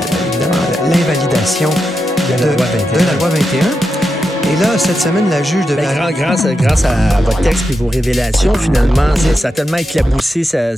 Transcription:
Already playing: E3 F#4 B4 E5
0.02 closed hi-hat
0.07 closed hi-hat
0.12 E3 A3 C#4 C#5, snare, closed hi-hat, riser
0.32 closed hi-hat
0.43 closed hi-hat
0.53 snare, closed hi-hat
0.73 closed hi-hat
0.94 C#4 C#5, snare, closed hi-hat
1.15 closed hi-hat
1.35 snare, closed hi-hat
1.56 open hi-hat
1.66 closed hi-hat
1.71 closed hi-hat
1.76 B3 C#4 C#5, snare, closed hi-hat
1.97 closed hi-hat
2.08 closed hi-hat
2.17 snare, closed hi-hat
2.38 closed hi-hat
2.58 C#4 C#5, snare, closed hi-hat
2.79 closed hi-hat
3.00 snare, closed hi-hat
3.20 open hi-hat
3.31 closed hi-hat
3.36 closed hi-hat
3.41 D3 B3 C#4 A4 C#5, snare, closed hi-hat
3.50 E4
3.61 snare, closed hi-hat
3.72 closed hi-hat
3.82 C#4 C#5, snare, closed hi-hat
4.02 snare, closed hi-hat
4.23 C#4 C#5, snare, closed hi-hat
4.43 snare, closed hi-hat
4.64 C#4 C#5, snare, closed hi-hat
4.84 snare, open hi-hat
4.95 closed hi-hat
5.00 closed hi-hat
5.05 E3 F#4
5.87 C#3 E4
6.28 high tom
6.39 high tom
6.60 mid tom
6.69 F#1, kick, closed hi-hat, crash, impact
6.90 A1, closed hi-hat
7.09 F#1 C#5, closed hi-hat
7.15 F#5
7.31 closed hi-hat
7.52 snare, closed hi-hat
7.72 closed hi-hat
7.93 closed hi-hat
8.03 closed hi-hat
8.13 open hi-hat
8.24 closed hi-hat
8.34 F#1, closed hi-hat
8.54 A1, closed hi-hat
8.75 F#1, closed hi-hat
8.95 kick, closed hi-hat
9.16 F#1, snare, closed hi-hat
9.37 closed hi-hat
9.57 closed hi-hat
9.68 closed hi-hat
9.78 open hi-hat
9.88 closed hi-hat
9.98 F#1, kick, closed hi-hat

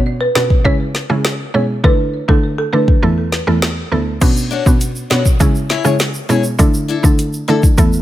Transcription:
Already playing: B2 B3 C#4 D4 F#4
0.21 B4
0.35 B2 B3 C#4 D4 F#4 B4, snare
0.50 kick
0.65 C#3 G#3 C#4 E4 G#4 C#5, kick
0.95 snare
1.10 C#3 G#3 C#4 E4 G#4, cross-stick
1.25 snare
1.54 B2 G#3 C#4 E4 G#4 C#5
1.84 D3 A3 D4 E4 A4 B4, kick
2.28 D3 A3 D4 E4 A4, kick
2.58 A4
2.73 D3 A3 D4 E4 A4 B4
2.88 kick
3.02 E2 A3 B3 E4 A4
3.32 snare
3.47 E2 A3 B3 E4 A4, cross-stick
3.62 snare
3.92 D2 A3 B3 E4 A4
4.21 B2 B3 C#4 D4 F#4, kick, closed hi-hat, crash, shaker
4.37 shaker
4.51 D4 F#4 C#5
4.66 B2 B3 C#4 D4 F#4, kick, shaker
4.81 closed hi-hat, shaker
4.96 shaker
5.10 B2 B3 C#4 D4 F#4 C#5, snare
5.25 kick, shaker
5.40 C#3 G#3 C#4 E4 G#4, kick, closed hi-hat, shaker
5.55 shaker
5.69 E4 G#4 C#5, snare
5.84 C#3 G#3 C#4 E4 G#4 C#5, cross-stick, shaker
5.99 snare, closed hi-hat, shaker
6.14 shaker
6.29 B2 G#3 C#4 E4 G#4 C#5, shaker
6.44 shaker
6.59 D3 A3 D4 E4 A4, kick, closed hi-hat, shaker
6.74 shaker
6.88 D4 E4 A4
7.03 D3 A3 D4 E4 A4, kick, shaker
7.19 closed hi-hat, shaker
7.33 shaker
7.48 D3 A3 D4 E4 A4
7.63 kick, shaker
7.78 E2 A3 B3 E4 A4, kick, closed hi-hat, shaker
7.93 shaker

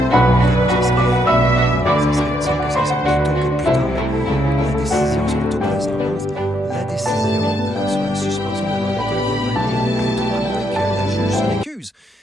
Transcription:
Already playing: C2 C3 E4 G4 A4 C5 E5 G5 A5 C6
0.00 C4
0.11 B1 B2 D4 F#4 B4 F#5 B5
0.28 F#2
0.40 D4 F#4
0.56 D5
0.69 B1 B2 D4 F#4
0.85 F#5
0.97 D4 F#4 D6
1.12 F#5
1.25 B1 B2 D4 F#4 D5 E5 B5 E6
1.41 F#4
1.56 D4 F#4
1.72 F#2
1.85 D2 D3 B3 D4 F#4 D5 B5 D6
2.02 D3
2.16 B3 D4 F#4
2.32 B4
2.45 D2 D3 B3 D4 F#4 D5
2.59 F#5
2.75 B3 D4 F#4 C5 B5 C6
2.90 F#5
3.05 D2 D3 B3 D4 F#4 D5 F#5
3.20 B4
3.36 B3 D4 F#4
3.51 D4
3.66 C2 C3 A3 E4 C5 E5
3.82 C3
3.97 A3 E4
4.13 A4
4.27 C#2 C#3 G3 A3 E4
4.44 C#3
4.58 G3 A3 E4
4.74 A4
4.91 D2 D3 A3 C4 D4 F#4 D5 F#5
5.10 A2
5.25 A3 C4 D4
5.44 A4
5.61 G1 G2 G3 B3 D4 G4 D5 G5
5.82 D3
5.98 G3 B3 D4
6.16 G4
6.35 G1 G2 G3 B3 D4 B4
6.54 D5
6.70 B2 G3 B3 D4 G5
6.89 D5
7.06 G1 A2 G3 A3 B3 D4 B4 D5 A5
7.24 G4
7.41 G2 G3 B3 D4
7.59 B3
7.75 G1 G2 G3 B3 D4 G4 B4 D5 G5
7.91 D3
8.06 B3 D4
8.22 G4
8.36 C4 E4 B4
8.52 D5
8.66 B3 G5
8.82 D5
8.97 A1 A2 A3 B3 D4 B4 D5 G5 B5
9.12 G4
9.26 D4
9.41 B3
9.56 B1 B2 G3 A3 D4 A5
9.72 B2
9.86 B3 E4
10.01 G4
10.16 G3 G4 B4
10.31 D5
10.45 G3 B4 G5
10.61 D5
10.75 G1 G2 A3 D4 B4 D5 A5
10.91 G4
11.05 D4 E4
11.19 B3
11.33 A1 A2 G3 C5 E5 G5
11.48 E2

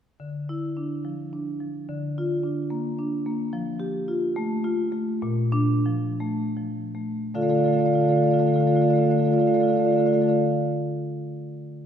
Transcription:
0.20 D3
0.49 E4
0.77 D4
1.05 F3
1.33 D4
1.60 F3
1.89 D3
2.18 F4
2.43 D4
2.70 A#3
2.99 D4
3.26 A#3
3.53 F3
3.80 G4
4.08 F4
4.36 A3
4.64 F4
4.92 A3
5.22 A#2
5.52 D4
5.86 F3
6.20 A3
6.57 F3
6.95 A3
7.34 D3 A3 F4 A4 D5 F5
7.41 D3 A3 F4 A4 D5 F5
7.48 A3 F4 A4 D5 F5
7.55 D3 F4 A4 D5 F5
7.60 A3 A4 D5 F5
7.66 D3 A3 F4 F5
7.71 D3 F4 A4 D5 F5
7.77 A3 F4 A4 D5 F5
7.84 D3 A3 F4 A4 D5 F5
7.92 D3 A3 F4 A4 D5 F5
7.98 A4 D5 F5
8.03 D3 A3 F4 F5
8.08 F4 A4 D5 F5
8.12 D3 A3 D5 F5
8.17 F4 A4
8.21 D3 A3 A4 D5 F5
8.26 F4 F5
8.30 D3 A3 F4 A4 D5 F5
8.39 D3 A3 F4 A4 D5 F5
8.46 A3 F4 A4 D5 F5
8.52 D3 F4 A4 D5 F5
8.58 D3 A3 A4 D5 F5
8.63 F4 F5
8.67 A3 F4 A4 D5
8.71 D3 A3 A4 D5 F5
8.76 F4 F5
8.81 D3 A3 F4 A4 D5 F5
8.88 D3 F4 A4 D5 F5
8.93 A3 A4 D5 F5
8.98 D3 F4 F5
9.02 A3 F4 A4 D5
9.08 D3 A3 F4 A4 D5 F5
9.15 D3 A4 D5 F5
9.19 A3 F4 F5
9.24 D3 F4 A4 D5
9.29 A3 A4 F5
9.33 F4 D5 F5
9.37 D3 A3 A4 D5
9.41 F4 F5
9.47 D3 A3 F4 A4 D5 F5
9.54 D3 A3 F4 A4 D5 F5
9.60 A3 F4 A4 D5 F5
9.67 D3 F4 A4 D5 F5
9.71 A3 F5
9.76 D3 A3 F4 A4 D5 F5
9.83 D3 F4 A4 D5 F5
9.88 A3 A4
9.92 F4 D5 F5
9.96 D3 A3 F4 A4 D5
10.01 F5
10.06 D3 A3 F4 A4 D5 F5
10.13 D3 A3 F4 A4 D5 F5
10.21 A3 F4 A4 D5 F5
10.27 D3 F4 A4 D5 F5

